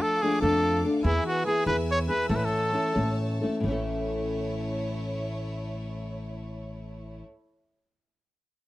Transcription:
Already playing: F3 A3 D4 A4 F5 D6
0.02 A4
0.22 F3 A3 D4 G#4 A4
0.42 F2 F3 A3 D4 A4
0.85 A3 D4 A4
1.04 E2 E3 B3 E4 G#4 B4 G#5 E6
1.27 F#4
1.46 E3 B3 E4 G#4
1.66 E2 E3 B3 E4 G#4 B4
1.91 C#5
2.08 B3 E4 G#4 B4
2.29 A1 A2 E3 A3 C#4 E4 A4 C#5 A5
2.36 B4
2.45 A4
2.73 A3 C#4 E4 A4
2.95 A1 A2 E3 A3 C#4 E4 A4
3.41 A3 C#4 E4 A4
3.60 A1 A2 E3 A3 E4 C#5
3.66 A3 C#4
3.70 E4 A4

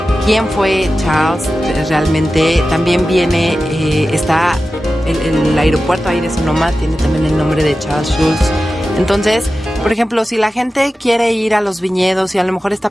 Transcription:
Already playing: F2 F3 G#3 D#4 F4 C5 D#5 G5
0.08 C4 G4 G#4 D#5, kick, crash
0.20 C2, hi-hat pedal
0.39 G#3 G4 C5, ride
0.43 D#4
0.51 F1 G3 C4 D#4 A#4, kick, ride
0.73 D#3 G3 C4 G#4
0.82 G1 D#3 G#3 C4 G4, kick, hi-hat pedal, ride
1.02 G3 D#4 A#4, snare, ride
1.06 C4
1.11 G#1 F4 G#4 D#5 G5, kick, ride
1.18 G3 C4 D#4 A#4
1.35 D#3 G3 C4 G#4
1.44 A#1 G#3 C4 D#4 F4 G4 C5, kick, hi-hat pedal, ride
1.48 D#3 G#3
1.54 G#1
1.61 F1 F4 G#4 D#5 G5, ride
1.75 C2, kick, ride
1.94 G#3 D#4 F4 G4 D#5, muted upright bass stroke
2.05 F2, kick, hi-hat pedal, ride
2.25 ride
2.29 G#3 D#4 G4 C5
2.37 C3 G4, kick, ride
2.41 C4 G#4 D#5
2.56 C4 G4 G#4 D#5, kick, crash
2.68 A#2, hi-hat pedal
2.86 G#3 D#4 F4 G4 C5
2.90 G#3 D#4 C5
2.98 G#2 C4 D#4 A#4, kick, ride
3.03 G3
3.15 F4 G#4 D#5 G5, muted upright bass stroke
3.20 D#3 G3 C4 G#4
3.29 G2 D#3 G#3 C4 G4, kick, hi-hat pedal, ride
3.48 G#3 D#4 F4 G4 A#4, ride
3.60 C3, kick, ride
3.81 D#3 G3 C4 G#4
3.91 G#2 D#3 G#3 C4 G4, kick, hi-hat pedal, ride
4.11 G#3 D#4 F4 G4 C5
4.22 F2, kick, ride
4.53 C2, kick, hi-hat pedal, ride
4.71 G3 C4 D#4 A#4, muted upright bass stroke
4.83 A#1 G#3 C#4 F4 C5, kick, ride
5.02 G#3 C4 F4 C#5
5.12 G1 G#3 C4 F4 C5 C#5, kick, hi-hat pedal, ride
5.31 G#3 A#3 C#4 F4 G#4 C5 C#5 A#5, ride
5.43 F1 G#3 C#4 F4 A#4, kick, snare, ride
5.64 F3 C4 C#4 G#4, kick
5.74 A#1 G#4 C5 C#5 G5, kick, hi-hat pedal, ride
5.95 G#3 C#4 F4 C5, ride
6.05 C#2 A#3 C#4 F4 G#4 C5 C#5 A#5, kick, ride
6.17 A#1
6.26 G#1
6.37 C2, kick, hi-hat pedal, ride
6.54 G#4 C5 C#5 A#5, ride
6.68 A#1, kick, ride
6.99 C#2 A#3 C#4 F4 G#4 C5, kick, hi-hat pedal, ride
7.17 G#3 C#4 F4 C5, muted upright bass stroke, ride
7.29 F2 G#3 C4 D#4 F4 G4 G#4 D#5, kick, ride
7.49 C4 G4 G#4 D#5
7.60 G2 A#3 D#4 G4 C#5, kick, hi-hat pedal, ride
7.80 G#3 D#4 G4 C5
7.90 C3 G3 C4 D#4, kick, snare, ride
7.95 A#4
8.09 D#3 G3 C4 G#4 D#5 F5 G5 G#5, kick
8.22 G#2 D#3 G#3 C4 G4, kick, hi-hat pedal, ride
8.40 G#3 C4 D#4 F4 G4 C5, kick, crash
8.50 F2 G4 D#5 F5 G#5
8.72 G3 C4 D#4 A#4
8.83 G2 G#3 C4 D#4 F4 G4 C5, kick, hi-hat pedal, ride
8.94 F2
9.03 D#2
9.14 D#2, kick, ride
9.44 C#2, kick, hi-hat pedal, ride
9.64 D#4 G#4 C5 F5, ride
9.75 C2 G3 A#3 C4 E4 G4 A#4 C5 G5, kick, ride

